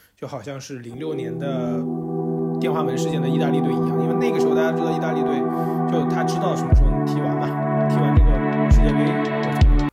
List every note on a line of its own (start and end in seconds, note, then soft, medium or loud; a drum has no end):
0.94 6.68 E3 medium
0.94 6.68 B3 medium
0.94 9.89 F#4 medium
0.94 6.68 G4 medium
0.94 closed hi-hat medium
1.12 closed hi-hat soft
1.30 closed hi-hat medium
1.66 closed hi-hat medium
1.84 closed hi-hat soft
2.02 closed hi-hat medium
2.20 closed hi-hat soft
2.38 closed hi-hat medium
2.56 closed hi-hat soft
2.75 closed hi-hat medium
3.11 closed hi-hat medium
3.29 closed hi-hat soft
3.47 closed hi-hat medium
3.65 closed hi-hat soft
3.83 closed hi-hat medium
4.01 closed hi-hat soft
4.19 closed hi-hat medium
4.55 closed hi-hat medium
4.73 closed hi-hat soft
4.91 closed hi-hat medium
5.10 closed hi-hat soft
5.28 closed hi-hat medium
5.46 closed hi-hat soft
5.64 closed hi-hat medium
6.00 closed hi-hat medium
6.18 closed hi-hat soft
6.36 closed hi-hat medium
6.54 closed hi-hat soft
6.72 9.89 D3 medium
6.72 9.89 A3 medium
6.72 9.59 E4 medium
6.72 kick loud
6.72 closed hi-hat medium
6.91 closed hi-hat soft
7.09 closed hi-hat medium
7.45 closed hi-hat medium
7.63 closed hi-hat soft
7.81 closed hi-hat medium
7.99 closed hi-hat soft
8.17 kick loud
8.17 closed hi-hat medium
8.35 closed hi-hat soft
8.53 closed hi-hat medium
8.71 kick medium
8.89 closed hi-hat medium
9.07 closed hi-hat soft
9.25 closed hi-hat medium
9.43 closed hi-hat soft
9.61 9.89 D4 medium
9.61 kick loud
9.61 closed hi-hat medium
9.79 closed hi-hat soft